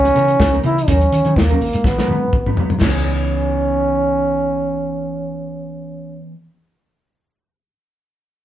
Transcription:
Already playing: trombone C#4
0.04 clean electric guitar E3 B3 D#4 G#4, closed hi-hat
0.14 fingered electric bass C#3, clean electric guitar E3 B3 D#4 A#4, closed hi-hat
0.28 muted clean electric guitar stroke, closed hi-hat
0.40 fingered electric bass C#2, kick, snare
0.53 clean electric guitar E3 B3 D#4 A#4, closed hi-hat
0.63 fingered electric bass C#3, clean electric guitar E3 B3 D#4 A#4, trombone E4, closed hi-hat
0.78 muted clean electric guitar stroke, closed hi-hat
0.88 fingered electric bass D#2, clean electric guitar F#3 C#4 D#4 A#4, trombone C#4, kick, closed hi-hat
1.02 muted clean electric guitar stroke, closed hi-hat
1.12 fingered electric bass D#3, muted clean electric guitar stroke, closed hi-hat
1.25 fingered electric bass D#3, clean electric guitar F#3 C#4 D#4 C#5, closed hi-hat
1.36 fingered electric bass D#2, trombone A#3, muted clean electric guitar stroke, kick, snare
1.49 clean electric guitar F#3 C#4 D#4 A#4, closed hi-hat
1.61 fingered electric bass G#1, muted clean electric guitar stroke, open hi-hat
1.73 fingered electric bass G#2, muted clean electric guitar stroke, closed hi-hat
1.84 fingered electric bass G#1, trombone B3, muted clean electric guitar stroke, kick, snare
1.99 clean electric guitar F#3 B3 D#4 A#4, snare
2.08 fingered electric bass G#2, clean electric guitar F#3 B3 D#4 B4, high tom
2.23 muted clean electric guitar stroke
2.33 fingered electric bass G#1, muted clean electric guitar stroke, kick
2.46 clean electric guitar F#3 B3 D#4 B4, mid tom
2.57 fingered electric bass G#2, clean electric guitar F#3 B3 D#4 B4, floor tom
2.70 muted clean electric guitar stroke, floor tom
2.81 fingered electric bass C#2, clean electric guitar E3 B3, trombone C#4, kick, snare, china
2.85 clean electric guitar D#4 G#4

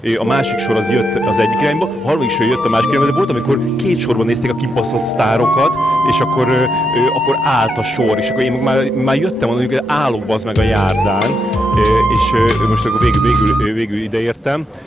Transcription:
0.23 tine electric piano G3 F4 A4 A#4, flute F5
0.58 flute G5
0.87 tine electric piano G3 F4 A4 A#4
1.22 flute A5
2.19 flute A#5
2.51 flute D6
2.81 tine electric piano C3 A#3 D#4 C5
2.90 tine electric piano D5
3.46 tine electric piano C3 A#3 D#4 F4
4.44 tine electric piano A#5
4.76 tine electric piano A4 F5 G5
4.95 tine electric piano A#4 F5 G5
5.08 tine electric piano D#5
5.28 tine electric piano G4 D#5
5.39 tine electric piano D#3 C#4 F4 F5, flute C#6
5.47 tine electric piano F#4
5.75 flute C6
6.04 tine electric piano D#3 C#4 F#4 F5
6.40 flute A#5
7.68 flute F#5
7.98 tine electric piano A3 G4 B4 C5, flute E5
8.62 tine electric piano A3 G4 B4 C5
10.55 fingered electric bass G1, tine electric piano G3 F4 A4 A#4, flute G5, kick, closed hi-hat
10.76 cross-stick
10.89 flute A#5, closed hi-hat
11.20 tine electric piano G3 A3 F4 A#4, cross-stick, closed hi-hat
11.29 tine electric piano C5
11.53 flute C6, muted fingered electric bass stroke, kick, closed hi-hat
11.73 fingered electric bass A#1, kick
11.85 fingered electric bass A#1, closed hi-hat
12.16 kick, closed hi-hat
12.38 fingered electric bass G1
12.49 fingered electric bass A1, flute D6, cross-stick, closed hi-hat
12.82 flute D#6, closed hi-hat
13.01 fingered electric bass B1, kick, cross-stick
13.14 fingered electric bass C2, tine electric piano C3 A#3 D4 D#4, kick, closed hi-hat
13.34 cross-stick
13.47 closed hi-hat

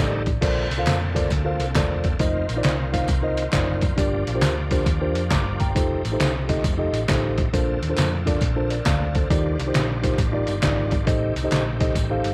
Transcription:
Already playing: fingered electric bass A1, tonewheel organ D#3 G3 A3 C4 D4 D#4 A4, tine electric piano D#4 G4
0.00 tine electric piano A4 D5
0.26 kick, closed hi-hat, tambourine
0.41 fingered electric bass A#1, tine electric piano A#2 F4 A4 A#4 C5 D5, tonewheel organ D3 A#3 C4 A4, kick, closed hi-hat, crash, tambourine
0.71 fingered electric bass C2, closed hi-hat, tambourine
0.78 tine electric piano F4 A4 A#4 C5 F5
0.87 fingered electric bass F2, snare, clap, closed hi-hat, tambourine
1.14 tine electric piano F4 A4 A#4 C5 D5, kick, closed hi-hat, tambourine
1.24 snare
1.30 fingered electric bass D2, kick, closed hi-hat, tambourine
1.45 tine electric piano F4 A4 A#4 C5 F5
1.59 fingered electric bass C2, closed hi-hat, tambourine
1.75 fingered electric bass E1, tine electric piano F4 A4 A#4 C5 D5, kick, snare, clap, closed hi-hat, tambourine
2.04 kick, closed hi-hat, tambourine
2.19 fingered electric bass F1, tonewheel organ D#3 F4, tine electric piano D#4 F4 A#4 C5 D#5, kick, closed hi-hat, tambourine
2.49 fingered electric bass A#1, closed hi-hat, tambourine
2.56 tine electric piano D#4 F4 A#4 C5 D5
2.64 fingered electric bass C2, snare, clap, closed hi-hat, tambourine
2.92 tine electric piano D#4 F4 A#4 C5 F5, kick, closed hi-hat, tambourine
3.02 snare
3.08 fingered electric bass C2, kick, closed hi-hat, tambourine
3.22 tine electric piano D#4 F4 A#4 C5 D#5
3.37 closed hi-hat, tambourine
3.52 fingered electric bass F#1, tine electric piano D#4 F4 A#4 C5 D5, kick, snare, clap, closed hi-hat, tambourine
3.81 kick, closed hi-hat, tambourine
3.96 fingered electric bass G1, tine electric piano G2 D4 F4 G4 A#4 D5, tonewheel organ F3 D4 G4, kick, closed hi-hat, tambourine
4.27 fingered electric bass A#1, closed hi-hat, tambourine
4.34 tine electric piano D4 F4 G4 A#4 C5
4.42 fingered electric bass D2, snare, clap, closed hi-hat, tambourine
4.71 tine electric piano D4 F4 G4 A#4 C5, kick, closed hi-hat, tambourine
4.79 snare
4.86 fingered electric bass D#2, kick, closed hi-hat, tambourine
5.01 tine electric piano D4 F4 G4 A#4 C5
5.15 fingered electric bass F2, closed hi-hat, tambourine
5.31 fingered electric bass G1, tine electric piano A#5 D6, kick, snare, clap, closed hi-hat, tambourine
5.60 tine electric piano G5 A#5, kick, closed hi-hat, tambourine
5.75 fingered electric bass F1, tonewheel organ A3 D#4, tine electric piano D#4 F4 G4 A4 C5, kick, closed hi-hat, tambourine
6.05 fingered electric bass A1, closed hi-hat, tambourine
6.12 tine electric piano D#4 F4 G4 A4 C5
6.20 fingered electric bass C2, snare, clap, closed hi-hat, tambourine
6.48 tine electric piano D#4 F4 G4 A4 D#5, kick, closed hi-hat, tambourine
6.57 snare
6.64 fingered electric bass F1, kick, closed hi-hat, tambourine
6.78 tine electric piano D#4 F4 G4 A4 D#5
6.93 fingered electric bass A1, closed hi-hat, tambourine
7.08 fingered electric bass A1, tine electric piano D#4 F4 G4 A4 C5, kick, snare, clap, closed hi-hat, tambourine
7.38 kick, closed hi-hat, tambourine
7.53 fingered electric bass A#1, tine electric piano A#2 D4 F4 A4 A#4 C5, tonewheel organ D3 A#3 C4 A4, kick, closed hi-hat, tambourine
7.82 fingered electric bass D#2, closed hi-hat, tambourine
7.89 tine electric piano D4 F4 A4 A#4 C5
7.97 fingered electric bass F2, snare, clap, closed hi-hat, tambourine
8.26 tine electric piano D4 F4 A4 A#4 D5, kick, closed hi-hat, tambourine
8.35 snare
8.41 fingered electric bass A#1, kick, closed hi-hat, tambourine
8.56 tine electric piano D4 F4 A4 A#4 C5
8.70 tine electric piano A#4 D5, closed hi-hat, tambourine
8.86 fingered electric bass D2, tine electric piano D5 F5, kick, snare, clap, closed hi-hat, tambourine
9.15 tine electric piano A4 C5, kick, closed hi-hat, tambourine
9.30 fingered electric bass D#2, tine electric piano D#3 D#4 F4 G4 A#4 D5, tonewheel organ D#3 G3 D4 F4, kick, closed hi-hat, tambourine
9.59 fingered electric bass C2, closed hi-hat, tambourine
9.66 tine electric piano D#4 F4 G4 A#4 C5
9.74 fingered electric bass A#1, snare, clap, closed hi-hat, tambourine
10.03 tine electric piano D#4 F4 G4 A#4 C5, kick, closed hi-hat, tambourine
10.11 snare
10.18 fingered electric bass A1, kick, closed hi-hat, tambourine
10.33 tine electric piano D#4 F4 G4 A#4 D5
10.47 fingered electric bass G1, closed hi-hat, tambourine
10.62 fingered electric bass G#1, tine electric piano D#4 F4 G4 A#4 D5, kick, snare, clap, closed hi-hat, tambourine
10.91 kick, closed hi-hat, tambourine
11.06 fingered electric bass A1, tine electric piano A2 D#4 G4 A4 C5 D#5, tonewheel organ A3 C4 G4, kick, closed hi-hat, tambourine
11.36 fingered electric bass C2, closed hi-hat, tambourine
11.44 tine electric piano D#4 G4 A4 C5 D#5
11.51 fingered electric bass A#1, snare, clap, closed hi-hat, tambourine
11.79 tine electric piano D#4 G4 A4 C5 D#5, kick, closed hi-hat, tambourine
11.89 snare
11.95 fingered electric bass A1, kick, closed hi-hat, tambourine
12.10 tine electric piano D#4 G4 A4 C5 F5
12.24 fingered electric bass G1, closed hi-hat, tambourine

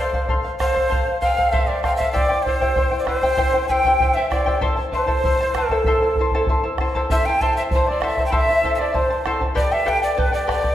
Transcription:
Already playing: quena C5, pan flute D5
0.00 charango A4 C5 F5
0.13 charango A4 C5 F5, bombo low
0.29 charango A4 C5 F5, bombo low
0.44 charango C5 F5
0.60 charango A4 C5 F5, quena C5, pan flute F5, bombo rim, bombo low
0.73 charango A4 C5 F5, bombo low
0.89 charango A4 C5 F5, bombo low
1.06 charango C5 F5
1.21 charango A4 C5 F5, quena F5, pan flute G5, bombo low
1.37 charango A4 C5 F5, bombo low
1.52 charango A4 C5 F5, quena E5, pan flute F5, bombo low
1.67 charango C5 F5, quena D5, pan flute E5
1.83 charango A4 C5 F5, quena F5, pan flute G5, bombo rim, bombo low
1.97 charango A4 C5 F5, quena E5, bombo low
2.01 pan flute F5
2.12 charango E4 G4 C5 E5 G5, quena D5, pan flute G5, bombo low
2.29 charango E4 C5 G5
2.42 quena C5, bombo low
2.47 charango E4 C5 E5 G5, pan flute C5
2.61 charango E4 G4 C5 E5 G5, bombo low
2.76 charango E4 C5 E5 G5, bombo low
2.91 charango E4 C5 G5
2.99 quena D5, pan flute F5
3.06 charango E4 C5 E5 G5, quena B4, pan flute C5, bombo rim, bombo low
3.18 quena C5
3.23 charango E4 G4 C5 E5 G5, bombo low
3.37 charango E4 G4 C5 E5 G5, bombo low
3.54 charango E4 C5 G5
3.68 charango E4 C5 E5 G5, pan flute G5, quena G5 G#5, bombo low
3.85 charango E4 G4 C5 E5 G5, bombo low
4.00 charango E4 C5 E5 G5, bombo low
4.14 charango E4 C5 G5, quena E5, pan flute E5
4.30 charango E4 C5 E5 G5, quena D5, pan flute D5, bombo rim, bombo low
4.46 charango E4 G4 C5 E5 G5, bombo low
4.61 charango E4 A4 C5 E5 A5, bombo low
4.77 charango E4 C5 A5
4.92 charango E4 C5 E5 A5, pan flute C5, quena C5, bombo low
5.07 charango E4 A4 C5 E5 A5, bombo low
5.24 charango E4 C5 E5 A5, bombo low
5.41 charango E4 C5 A5
5.54 charango E4 C5 E5 A5, quena A4, pan flute A4, bombo rim, bombo low
5.70 charango E4 A4 C5 E5 A5, bombo low
5.84 charango E4 A4 C5 E5 A5, bombo low
6.03 charango E4 C5 A5
6.16 charango E5, bombo low
6.20 charango E4 C5 A5
6.31 charango E4 A4 C5 E5 A5, bombo low
6.47 charango E4 C5 E5 A5, bombo low
6.64 charango E4 C5 A5
6.78 charango E4 C5 E5 A5, bombo rim, bombo low
6.95 charango E4 A4 C5 E5 A5, bombo low
7.10 charango E4 A4 C5 E5 A5, pan flute E5, quena E5, bombo low
7.25 charango E4 C5 A5, quena G5, pan flute G5
7.41 charango E4 A4 C5 E5 A5, quena A5, pan flute A5, bombo low
7.57 charango E4 C5 A5, quena E5, pan flute E5
7.71 charango E4 E5, quena C5, pan flute C5, bombo low
7.75 charango C5 A5
7.87 charango E4 C5 A5, quena D5, pan flute D5
8.01 charango E4 A4 C5 E5 A5, quena E5 F5, bombo rim, bombo low
8.06 pan flute E5
8.17 charango E4 C5 A5, bombo low
8.26 quena G5, pan flute B5
8.32 charango E4 A4 C5 E5 A5, quena E5, bombo low
8.37 pan flute E5
8.49 charango E4 C5 A5
8.64 charango E4 A4 C5 E5 A5, bombo low
8.75 quena E5, pan flute G5
8.79 charango E4 C5 A5, quena D5, pan flute D5
8.93 charango E4 C5 E5 A5, pan flute C5, quena C5, bombo low
9.10 charango E4 C5 A5
9.26 charango E4 A4 C5 E5 A5, bombo rim, bombo low
9.41 charango E4 C5 A5, bombo low
9.55 charango G4 A4 B4 D5 G5, pan flute D5, quena D5, bombo low
9.71 charango G4 A4 G5, quena E5, pan flute E5
9.86 charango G4 A4 B4 D5 G5, pan flute G5, quena G5, bombo low
10.02 charango G4 A4 G5, pan flute D5, quena D5
10.17 charango G4 A4 D5 G5, pan flute B4, quena B4, bombo low
10.32 charango G4 A4 G5, pan flute D5, quena D5
10.47 charango G4 A4 B4 D5 G5, pan flute D5, quena D5, bombo rim, bombo low
10.63 charango G4 A4 G5, bombo low

